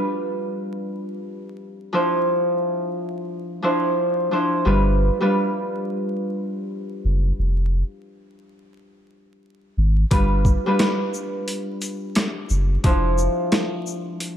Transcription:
Already playing: G3 D4 F4 B4
1.92 F3 D4 E4 C5
3.62 F3 D4 E4 C5
4.31 F3 D4 E4 C5
4.65 G1 G3 D4 F4 B4
5.21 G3 D4 F4 B4
7.05 F#1
7.39 F1
9.77 G#1
10.11 G1 G3 D4 F4 B4, kick, closed hi-hat
10.45 kick, shaker
10.66 G3 D4 F4 B4
10.79 cross-stick, snare, closed hi-hat
11.14 shaker
11.48 closed hi-hat
11.82 closed hi-hat, shaker
12.15 cross-stick, snare, closed hi-hat
12.49 F#1, shaker
12.83 F1 F3 D4 E4 C5, kick, closed hi-hat
13.18 shaker
13.52 cross-stick, snare, closed hi-hat
13.87 shaker
14.20 closed hi-hat

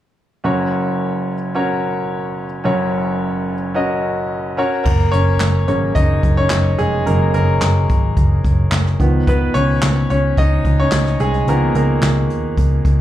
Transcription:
0.44 F#1 F#2 C#4 F#4 A#4 C#5
1.55 C#4 F#4 A#4 C#5
2.64 F#1 F#2 C#4 F#4 A#4 C#5
3.74 C#4 F#4 A#4 D#5
4.57 C#4 F#4 A#4 C#5
4.84 F#1 A#3 A#4, kick, crash
5.00 closed hi-hat
5.12 F#1 C#4 C#5, closed hi-hat
5.40 F#1, snare, clap, closed hi-hat
5.68 G#1 C#3 F#3 A#3 C#4 C#5, closed hi-hat
5.95 F#1 D#4 D#5, kick, closed hi-hat
6.23 F#1, kick, closed hi-hat
6.37 C#4 C#5
6.50 F#1, snare, clap, closed hi-hat
6.79 F1 G#3 G#4, closed hi-hat
7.06 F#1 C#3 F#3 A#3 A#4, closed hi-hat
7.34 F#1 A#3 A#4, closed hi-hat
7.62 F#1, snare, clap, closed hi-hat
7.89 G#1, kick, closed hi-hat
8.17 F#1, kick, closed hi-hat
8.44 F#1, kick, closed hi-hat
8.72 F#1, snare, clap, closed hi-hat
8.87 snare
8.99 C#2 D#3 F3 B3, kick, closed hi-hat
9.27 B3 B4, kick, closed hi-hat
9.54 C#2 C#4 C#5, closed hi-hat
9.82 C#2, snare, clap, closed hi-hat
10.10 C#2 C#4 C#5, closed hi-hat
10.37 C#2 D#4 D#5, kick, closed hi-hat
10.65 C#2, kick, closed hi-hat
10.80 C#4 C#5
10.92 C#2, snare, clap, closed hi-hat
11.06 snare
11.19 C2 G#3 G#4, closed hi-hat
11.34 closed hi-hat
11.47 C#2 D#3 F3 A#3 B3 A#4, closed hi-hat
11.75 C#2 A#3 A#4, closed hi-hat
12.02 C#2, snare, clap, closed hi-hat
12.29 D#2, closed hi-hat
12.57 C#2, kick, closed hi-hat
12.85 C#2, kick, closed hi-hat

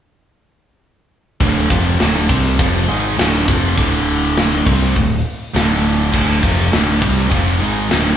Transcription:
1.40 D1 D2 A2 D3, kick, open hi-hat
1.70 F1 F2 C3 F3, kick
1.98 D1 D2 A2 D3, snare, open hi-hat
2.28 C2 C3 G3 C4, kick
2.46 snare
2.58 F1 F2 C3 F3, kick, open hi-hat
2.88 G#1 G#2 D#3 G#3
3.18 D1 D2 A2 D3, snare, open hi-hat
3.46 F1 F2 C3 F3, kick
3.77 D1 D2 A2 D3, kick, open hi-hat
4.37 snare, open hi-hat
4.66 C2 C3 G3 C4, kick
4.83 snare
4.96 D1 D2 A2, kick, open hi-hat
5.54 D1 D2 A2 D3, snare, open hi-hat
6.13 D1 D2 A2 D3, kick, crash
6.42 F1 F2 C3 F3, kick
6.71 D1 D2 A2 D3, snare, open hi-hat
7.00 C2 C3 G3 C4, kick
7.18 snare
7.29 F1 F2 C3 F3, kick, open hi-hat
7.59 G#1 G#2 D#3 G#3
7.89 D1 D2 A2 D3, snare, open hi-hat

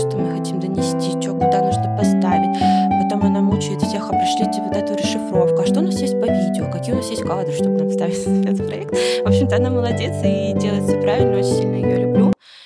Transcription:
Already playing: C3 A4
0.18 E3 C4
0.77 E3 C4
1.41 E3 C4 F#5
1.71 A2
2.01 G3 C#4 E5
2.31 G5
2.61 G3 C#4 F#5
2.91 G5
3.21 G3 C#4 A5
3.51 D3 B5
3.82 A3 D4 A5
4.12 F#5
4.42 A3 D4
4.72 D5
5.03 A3 D4
5.34 E3
5.65 G3 B3
5.96 B4
6.27 G3 B3 E5
6.61 C3 D5
6.92 A3 E4 C5
7.18 C5
7.25 D3 B4
7.58 G3 G4
8.26 G3 G4
8.59 D3 A4
8.92 A3 F#4 B4
9.25 G2
9.58 D4
9.91 D3 E5
10.24 G3 D5
10.55 D3 C5
10.88 D4 B4
11.19 B2 G4
11.51 D4 A4
11.83 B3 B4
12.15 G3 C5

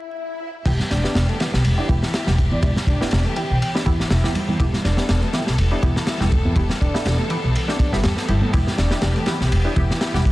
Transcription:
Already playing: swell
0.66 E1 E3 G3 B3 E4 G4, kick, crash, ride
0.80 snare, low conga
0.91 E1 D4, snare, ride
1.04 B3 E4 G4, snare
1.15 E1, snare, ride, high conga
1.29 A3, ride
1.40 E3 B3 E4 G4, snare, ride
1.54 B1, snare
1.64 E1, ride
1.78 B3 D4 E4 G4
1.89 E1 E3 B3 E4 G4, kick, ride, high conga
2.03 snare
2.14 E4, snare, ride
2.27 E1 B3 E4 G4, snare, low conga
2.38 kick, ride
2.51 E2 E3 D5, high conga
2.63 E1 E3 B3 E4 G4 D5, kick, ride
2.76 snare, low conga
2.87 E1 D4, kick, ride
3.01 B3 E4 G4, muted upright bass stroke, snare
3.11 E1, snare, ride, high conga
3.26 A3
3.36 E3 B3 E4 G4, ride
3.50 B1 G5
3.61 G5, ride
3.74 B3 D4 E4 G4, snare
3.86 E2 E3 B3 E4 G4, kick, ride, high conga
4.00 muted upright bass stroke, snare
4.10 E1 E4, snare, ride
4.24 E2 B3 E4 G4, snare
4.35 ride, low conga
4.48 E3, high conga, low conga
4.60 E1 E3 B3 E4 G4 A4, kick, ride
4.74 snare, low conga
4.85 E1 D4, snare, ride
4.97 B3 E4 G4, snare
5.09 E1, snare, ride, high conga
5.22 A3, ride
5.33 E3 B3 E4 G4, snare, ride
5.47 B1, snare
5.58 E1, ride
5.71 B3 D4 E4 G4
5.83 E1 E3 B3 E4 G4, kick, ride, high conga
5.96 snare
6.07 E4, snare, ride
6.20 E1 B3 E4 G4, snare, low conga
6.32 kick, ride
6.45 E2 E3, high conga
6.56 E1 E3 B3 E4 G4, kick, ride
6.69 snare, low conga
6.81 E1 D4, kick, ride
6.94 B3 E4 G4, muted upright bass stroke, snare
7.05 E1, snare, ride, high conga
7.19 A3
7.30 E3 B3 E4 G4, ride
7.44 B1
7.55 ride
7.68 B3 D4 E4 G4, snare
7.79 D4, kick, ride, high conga
7.93 G1 B3 E4 G4, snare
8.04 E2 G3, snare, ride
8.17 snare
8.28 G1 B3 E4 G4, ride, low conga
8.41 A3, high conga, low conga
8.53 E1 E3 B3 E4 G4, kick, ride
8.67 snare, low conga
8.78 E1 D4, snare, ride
8.91 B3 E4 G4, snare
9.02 E1, snare, ride, high conga
9.16 A3, ride
9.26 E3 B3 E4 G4, snare, ride
9.40 B1, snare
9.52 E1, ride
9.65 B3 D4 E4 G4
9.76 E1 E3 B3 E4 G4, kick, ride, high conga
9.91 snare
10.01 E4, snare, ride
10.14 E1 B3 E4 G4, snare, low conga
10.25 kick, ride

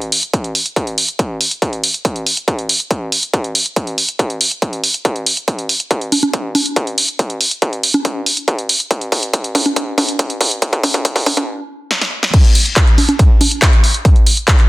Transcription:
0.02 closed hi-hat
0.12 open hi-hat
0.23 closed hi-hat
0.34 kick, closed hi-hat
0.44 closed hi-hat
0.55 open hi-hat
0.66 closed hi-hat
0.76 kick, closed hi-hat
0.87 closed hi-hat
0.98 open hi-hat
1.08 closed hi-hat
1.19 kick, closed hi-hat
1.41 open hi-hat
1.51 closed hi-hat
1.62 kick, closed hi-hat
1.73 closed hi-hat
1.84 open hi-hat
1.94 closed hi-hat
2.05 kick, closed hi-hat
2.16 closed hi-hat
2.26 open hi-hat
2.37 closed hi-hat
2.48 kick, closed hi-hat
2.59 closed hi-hat
2.69 open hi-hat
2.80 closed hi-hat
2.91 kick, closed hi-hat
3.12 open hi-hat
3.23 closed hi-hat
3.34 kick, closed hi-hat
3.44 closed hi-hat
3.55 open hi-hat
3.66 closed hi-hat
3.76 kick, closed hi-hat
3.87 closed hi-hat
3.98 open hi-hat
4.09 closed hi-hat
4.19 kick, closed hi-hat
4.30 closed hi-hat
4.41 open hi-hat
4.51 closed hi-hat
4.62 kick, closed hi-hat
4.73 closed hi-hat
4.84 open hi-hat
4.94 closed hi-hat
5.05 kick, closed hi-hat
5.16 closed hi-hat
5.26 open hi-hat
5.37 closed hi-hat
5.48 kick, closed hi-hat
5.59 closed hi-hat
5.69 open hi-hat
5.80 closed hi-hat
5.91 kick, closed hi-hat
6.01 closed hi-hat
6.12 open hi-hat, high conga
6.23 closed hi-hat, high conga
6.34 kick, closed hi-hat
6.55 open hi-hat, high conga
6.66 closed hi-hat
6.76 kick, closed hi-hat
6.87 closed hi-hat
6.98 open hi-hat
7.08 closed hi-hat
7.19 kick, closed hi-hat
7.30 closed hi-hat
7.41 open hi-hat
7.51 closed hi-hat
7.62 kick, closed hi-hat
7.73 closed hi-hat
7.83 open hi-hat
7.94 closed hi-hat, high conga
8.05 kick, closed hi-hat
8.26 open hi-hat
8.37 closed hi-hat
8.48 kick, closed hi-hat
8.59 closed hi-hat
8.69 open hi-hat
8.80 closed hi-hat
8.91 kick, closed hi-hat
9.01 closed hi-hat
9.12 kick, open hi-hat
9.23 closed hi-hat
9.34 kick, closed hi-hat
9.44 closed hi-hat
9.55 kick, open hi-hat, high conga
9.66 closed hi-hat, high conga
9.76 kick, closed hi-hat
9.98 kick, open hi-hat, high conga
10.09 closed hi-hat
10.19 kick, closed hi-hat
10.30 closed hi-hat
10.41 kick, open hi-hat
10.51 closed hi-hat
10.62 kick, closed hi-hat
10.73 kick, closed hi-hat
10.84 kick, open hi-hat, high conga
10.94 kick, closed hi-hat
11.05 kick, closed hi-hat
11.16 kick, open hi-hat
11.26 kick, open hi-hat, high conga
11.37 kick, closed hi-hat, high conga
11.91 snare
12.01 snare
12.23 snare
12.34 kick, closed hi-hat, crash
12.44 closed hi-hat
12.55 open hi-hat
12.66 closed hi-hat
12.76 kick, clap, closed hi-hat
12.87 closed hi-hat
12.98 open hi-hat, high conga
13.09 closed hi-hat, high conga
13.19 kick, closed hi-hat
13.41 open hi-hat, high conga
13.51 closed hi-hat
13.62 kick, clap, closed hi-hat
13.73 closed hi-hat
13.84 open hi-hat
13.94 closed hi-hat
14.05 kick, closed hi-hat
14.16 closed hi-hat
14.26 open hi-hat
14.37 closed hi-hat
14.48 kick, clap, closed hi-hat
14.59 clap, closed hi-hat

